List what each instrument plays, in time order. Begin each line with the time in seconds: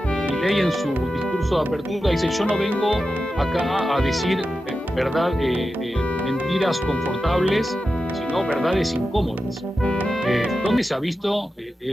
0.04 tuba E2, alto saxophone D4, trumpet G4, davul low
0.29 trombone G3, euphonium B3, alto saxophone G4, trumpet B4, davul high
0.40 davul high
0.49 tuba D2, alto saxophone B4, trumpet D5, davul high
0.62 davul high
0.74 trombone G3, euphonium B3, davul high
0.84 alto saxophone A4, trumpet C5, davul high
0.94 tuba E2, alto saxophone G4, trumpet B4, davul high, davul low
1.09 davul high
1.20 trombone G3, euphonium B3, davul high
1.32 davul high
1.39 tuba D2, davul low
1.64 trombone G3, euphonium B3, davul high
1.74 davul high
1.83 trombone G3, euphonium B3, davul high
1.95 davul high
2.02 tuba E2, alto saxophone E4, trumpet A4, davul low
2.27 trombone A3, euphonium C4, davul high
2.41 davul high
2.46 tuba E2, alto saxophone A4, trumpet C5, davul high
2.62 davul high
2.69 euphonium C4, alto saxophone G4, trumpet B4, davul high
2.74 trombone A3
2.88 alto saxophone A4, trumpet C5
2.93 tuba E2, davul high, davul low
2.99 alto saxophone A4 B4, trumpet C5 D5
3.16 trombone A3, euphonium C4, davul high
3.32 alto saxophone E4, trumpet B4
3.37 tuba E2, davul low
3.49 davul high
3.55 trombone A3, alto saxophone E4, trumpet A4
3.59 euphonium C4, davul high
3.79 trombone A3, euphonium C4, davul high
3.90 davul high
3.94 alto saxophone E4, trumpet B4
3.99 tuba E2, davul low
4.18 alto saxophone F#4, trumpet A4
4.23 trombone A3, euphonium C4, davul high
4.34 davul high
4.40 tuba E2, alto saxophone E4, trumpet G4, davul high
4.56 davul high
4.63 alto saxophone D4, trumpet F#4
4.68 trombone A3, euphonium C4, davul high
4.84 tuba E2, alto saxophone E4, trumpet A4
4.88 davul high, davul low
4.96 alto saxophone E4, trumpet G4
5.00 alto saxophone E4, trumpet A4
5.13 trombone A3, euphonium C4, davul high
5.32 tuba E2, davul low
5.44 davul high
5.55 trombone A3, euphonium C4, davul high
5.74 trombone A3, euphonium C4, davul high
5.86 davul high
5.94 tuba E2, alto saxophone G4, trumpet B4, davul low
6.17 trombone G3, euphonium B3, davul high
6.28 davul high
6.36 tuba D2, alto saxophone G4, trumpet C5
6.40 davul high
6.51 davul high
6.60 trombone G3, euphonium B3, alto saxophone G4, trumpet B4, davul high
6.82 tuba E2, davul high, davul low
7.06 trombone G3, euphonium B3, davul high
7.22 alto saxophone G4, trumpet C5, davul low
7.27 tuba D2
7.45 alto saxophone G4, trumpet B4, davul high
7.49 trombone G3, euphonium B3
7.67 trombone G3, euphonium B3, davul high
7.84 tuba E2, alto saxophone B3, trumpet E4, davul low
7.98 davul high
8.10 trombone G3, euphonium B3, davul high
8.21 davul high
8.30 tuba B1, davul high
8.41 davul high
8.52 trombone G3, euphonium B3, davul high
8.62 davul high
8.73 tuba E2, davul high, davul low
8.83 davul high
8.96 trombone G3, euphonium B3, davul high
9.16 tuba B1, davul low
9.28 davul high
9.38 davul high
9.42 trombone G3, euphonium B3
9.48 davul high
9.57 euphonium B3, davul high
9.62 trombone G3
9.67 davul high
9.77 tuba E2, alto saxophone G3, euphonium B3, trumpet B4, davul low
9.82 trombone G3
10.01 trombone G3, alto saxophone A3, euphonium B3, trumpet C5, davul high
10.11 davul high
10.22 tuba B1, trombone G3, alto saxophone B3, euphonium B3, trumpet D5, davul high
10.44 trombone G3, alto saxophone A3, trumpet C5, davul high
10.49 euphonium B3
10.66 tuba E2, trombone G3, alto saxophone G3, euphonium B3, trumpet B4, davul high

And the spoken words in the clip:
Milei en su discurso de apertura dice, yo no vengo acá a decir verdad, mentiras confortables, sino verdades incómodas. ¿Dónde se ha visto